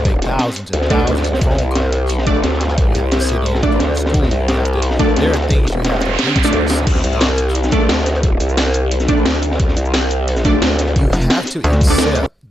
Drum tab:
CC |----------------|----------------|----------------|----------------|
HH |x-x-x-x-x-xxx-x-|x-x-x-x-x-xxx-xx|x-x-x-x-x-xxx-x-|x-x-x-x-x-xxx-xx|
SH |----------------|----------------|----------------|----------------|
SD |----oo---o---o-o|-o--o----o--ooo-|----oo---o--o--o|-o--o----o--ooo-|
BD |o---------o-----|o---------o-----|o---------o-----|o---------o-----|

CC |----------------|x---------------|----------------|----------------|
HH |x-x-x-x-xxxxx-x-|x-x-x-x-x-xxx-xx|x-x-x-x-x-xxx-x-|x-x-x-x-x-xxx-xx|
SH |----------------|--xx--x--xx---x-|--xx--x--xx--xx-|--xx--x--xx---x-|
SD |----ooo-oooo--o-|-o--o----o--ooo-|----oo---o--o--o|-o--o----o--ooo-|
BD |o---------o-----|o---------o-----|o---------o-----|o---------o-----|

CC |----------------|
HH |x-x-x-x-x-xxx-x-|
SH |--xx--x--xx--xx-|
SD |----oo---o--oo-o|
BD |o---------o-----|